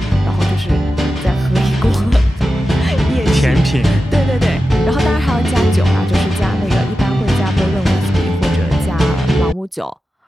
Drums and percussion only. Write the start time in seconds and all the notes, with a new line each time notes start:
0.01 snare
0.12 brush sweep, kick
0.41 snare, hi-hat pedal
0.69 brush sweep, kick
0.98 snare, hi-hat pedal
1.16 snare
1.27 brush sweep, kick
1.55 snare, hi-hat pedal
1.72 snare
1.84 brush sweep, kick
2.12 kick, snare, hi-hat pedal, crash
2.41 brush sweep, kick, snare
2.69 kick, snare, hi-hat pedal
2.87 snare
2.98 brush sweep, kick, snare
3.27 kick, snare, hi-hat pedal
3.55 brush sweep, kick, snare
3.84 kick, snare, hi-hat pedal
4.13 brush sweep, kick, snare
4.41 kick, snare, hi-hat pedal
4.70 brush sweep, kick, snare
4.99 kick, snare, hi-hat pedal
5.27 brush sweep, kick, snare
5.45 snare
5.56 kick, snare, hi-hat pedal
5.74 snare
5.85 brush sweep, kick, snare
6.13 kick, snare, hi-hat pedal
6.31 snare
6.42 brush sweep, kick, snare
6.70 kick, snare, hi-hat pedal
6.99 brush sweep, kick, snare
7.28 kick, snare, hi-hat pedal
7.45 snare
7.56 brush sweep, kick, snare
7.85 kick, snare, hi-hat pedal
8.03 snare
8.14 brush sweep, kick, snare
8.42 kick, snare, hi-hat pedal
8.71 brush sweep, kick, snare
9.00 kick, snare, hi-hat pedal
9.17 snare
9.29 brush sweep, kick, snare